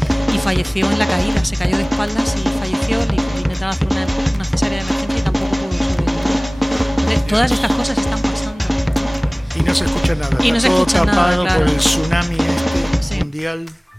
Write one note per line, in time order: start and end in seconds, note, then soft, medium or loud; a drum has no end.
0.02 kick medium
0.10 0.84 G#1 loud
0.10 snare loud
0.10 closed hi-hat medium
0.19 snare soft
0.28 snare loud
0.28 closed hi-hat medium
0.38 snare soft
0.47 closed hi-hat medium
0.56 kick medium
0.65 closed hi-hat loud
0.83 1.18 D#2 loud
0.83 snare loud
0.83 closed hi-hat medium
0.91 snare loud
0.91 closed hi-hat medium
1.01 snare loud
1.01 closed hi-hat medium
1.09 snare medium
1.09 closed hi-hat medium
1.19 1.35 F1 loud
1.19 snare soft
1.19 closed hi-hat medium
1.28 snare soft
1.36 2.26 G#1 loud
1.36 kick loud
1.36 closed hi-hat medium
1.54 closed hi-hat medium
1.65 kick loud
1.73 snare loud
1.73 closed hi-hat medium
1.91 snare loud
1.91 closed hi-hat medium
2.09 closed hi-hat medium
2.18 snare loud
2.18 closed hi-hat medium
2.27 2.72 G#1 medium
2.27 snare soft
2.36 closed hi-hat medium
2.46 snare loud
2.46 closed hi-hat medium
2.55 snare soft
2.64 closed hi-hat medium
2.73 snare medium
2.82 2.98 G#1 loud
2.82 closed hi-hat medium
2.91 snare medium
3.00 3.74 G#1 loud
3.00 closed hi-hat medium
3.10 kick medium
3.18 snare loud
3.18 closed hi-hat medium
3.28 snare soft
3.37 closed hi-hat medium
3.45 kick loud
3.55 closed hi-hat medium
3.72 4.07 D#2 loud
3.72 closed hi-hat medium
3.81 kick medium
3.90 snare loud
3.90 closed hi-hat medium
4.08 4.25 F1 loud
4.08 snare soft
4.08 closed hi-hat medium
4.18 snare soft
4.26 5.15 G#1 loud
4.26 kick loud
4.26 closed hi-hat loud
4.44 closed hi-hat medium
4.53 kick loud
4.62 snare loud
4.62 closed hi-hat medium
4.80 open hi-hat medium
4.90 snare medium
4.98 closed hi-hat medium
5.09 snare soft
5.17 5.61 G#1 medium
5.17 closed hi-hat medium
5.26 kick medium
5.35 snare loud
5.35 closed hi-hat medium
5.44 snare soft
5.53 snare loud
5.53 closed hi-hat medium
5.71 5.87 G#1 medium
5.71 open hi-hat medium
5.80 snare medium
5.89 6.78 G#1 loud
5.89 closed hi-hat medium
5.99 kick medium
6.07 snare loud
6.07 closed hi-hat medium
6.17 snare soft
6.25 snare medium
6.25 closed hi-hat medium
6.29 snare loud
6.29 closed hi-hat medium
6.34 snare loud
6.34 closed hi-hat medium
6.44 closed hi-hat medium
6.61 snare loud
6.61 closed hi-hat medium
6.71 snare medium
6.71 closed hi-hat medium
6.75 snare medium
6.75 closed hi-hat medium
6.79 6.99 G#1 medium
6.79 snare loud
6.79 closed hi-hat medium
6.97 7.14 D#2 loud
6.97 snare loud
6.97 closed hi-hat medium
7.07 snare loud
7.07 closed hi-hat medium
7.15 8.05 G#1 loud
7.15 kick loud
7.15 closed hi-hat medium
7.34 closed hi-hat medium
7.44 kick loud
7.51 snare loud
7.51 closed hi-hat medium
7.70 snare loud
7.70 closed hi-hat medium
7.80 snare soft
7.88 closed hi-hat medium
7.97 snare loud
7.97 closed hi-hat medium
8.06 8.50 G#1 medium
8.06 snare soft
8.16 closed hi-hat medium
8.24 snare loud
8.24 closed hi-hat medium
8.34 snare soft
8.42 closed hi-hat medium
8.60 8.76 G#1 loud
8.60 closed hi-hat medium
8.70 snare medium
8.78 9.52 G#1 loud
8.78 closed hi-hat medium
8.87 kick loud
8.96 snare loud
8.96 closed hi-hat loud
9.06 snare soft
9.14 closed hi-hat medium
9.23 kick medium
9.32 closed hi-hat loud
9.50 9.85 D#2 loud
9.50 closed hi-hat medium
9.60 kick medium
9.68 snare loud
9.68 closed hi-hat medium
9.86 10.03 F1 loud
9.86 snare soft
9.86 closed hi-hat medium
9.96 snare soft
10.04 10.93 G#1 loud
10.04 kick loud
10.04 closed hi-hat medium
10.23 closed hi-hat medium
10.32 kick medium
10.39 snare loud
10.39 closed hi-hat medium
10.59 open hi-hat medium
10.69 snare medium
10.76 closed hi-hat loud
10.87 snare soft
10.95 11.39 G#1 medium
10.95 closed hi-hat medium
11.04 kick loud
11.12 snare loud
11.12 closed hi-hat medium
11.22 snare soft
11.31 closed hi-hat medium
11.49 11.65 G#1 loud
11.49 closed hi-hat medium
11.58 kick loud
11.67 12.41 G#1 loud
11.67 snare loud
11.67 closed hi-hat medium
11.77 snare soft
11.85 snare loud
11.85 closed hi-hat medium
11.95 snare soft
12.03 closed hi-hat medium
12.13 kick loud
12.21 closed hi-hat loud
12.39 12.74 D#2 loud
12.39 snare loud
12.39 closed hi-hat medium
12.48 snare loud
12.48 closed hi-hat medium
12.57 snare loud
12.57 closed hi-hat medium
12.66 snare medium
12.66 closed hi-hat medium
12.75 12.92 F1 loud
12.75 snare soft
12.75 closed hi-hat medium
12.84 snare soft
12.93 13.23 G#1 loud
12.93 kick loud
12.93 closed hi-hat medium
13.11 closed hi-hat medium